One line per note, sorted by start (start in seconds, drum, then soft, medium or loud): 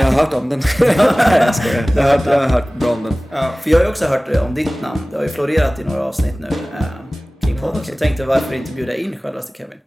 0.02 kick loud
0.02 closed hi-hat medium
0.02 muted conga medium
0.02 low conga medium
0.33 closed hi-hat medium
0.33 low conga soft
0.64 kick medium
0.64 closed hi-hat medium
0.64 muted conga medium
0.64 low conga medium
0.95 snare medium
0.95 high conga medium
1.11 snare medium
1.11 low conga soft
1.26 high tom medium
1.26 muted conga medium
1.26 low conga medium
1.41 mid tom medium
1.57 mid tom medium
1.57 high conga medium
1.72 floor tom medium
1.88 kick loud
1.88 crash medium
1.88 muted conga medium
1.88 low conga medium
2.04 low conga soft
2.18 closed hi-hat medium
2.18 high conga medium
2.18 low conga soft
2.49 kick medium
2.49 closed hi-hat medium
2.49 muted conga medium
2.49 low conga medium
2.80 snare loud
2.80 closed hi-hat medium
2.80 high conga medium
2.80 low conga soft
3.11 closed hi-hat medium
3.11 muted conga medium
3.11 low conga medium
3.42 closed hi-hat medium
3.42 high conga medium
3.73 kick loud
3.73 closed hi-hat medium
3.73 muted conga medium
3.73 low conga medium
3.88 low conga soft
4.03 closed hi-hat medium
4.03 high conga medium
4.03 low conga soft
4.34 kick medium
4.34 closed hi-hat medium
4.34 muted conga medium
4.34 low conga medium
4.64 snare loud
4.64 closed hi-hat medium
4.64 high conga medium
4.64 low conga soft
4.95 closed hi-hat medium
4.95 muted conga medium
4.95 low conga medium
5.26 closed hi-hat medium
5.26 high conga medium
5.57 kick loud
5.57 closed hi-hat medium
5.57 muted conga medium
5.57 low conga medium
5.72 low conga soft
5.88 closed hi-hat medium
5.88 high conga medium
5.88 low conga soft
6.19 kick medium
6.19 closed hi-hat medium
6.19 muted conga medium
6.19 low conga medium
6.50 snare loud
6.50 closed hi-hat medium
6.50 high conga medium
6.50 low conga soft
6.81 closed hi-hat medium
6.81 muted conga medium
6.81 low conga medium
7.12 closed hi-hat medium
7.12 high conga medium
7.43 kick loud
7.43 closed hi-hat medium
7.43 muted conga medium
7.43 low conga medium
7.74 closed hi-hat medium
7.74 high conga medium
8.04 kick medium
8.04 closed hi-hat medium
8.04 muted conga medium
8.04 low conga medium
8.20 low conga soft
8.35 snare loud
8.35 closed hi-hat medium
8.35 high conga medium
8.35 low conga soft
8.50 high conga medium
8.65 closed hi-hat medium
8.65 high conga medium
8.81 high conga medium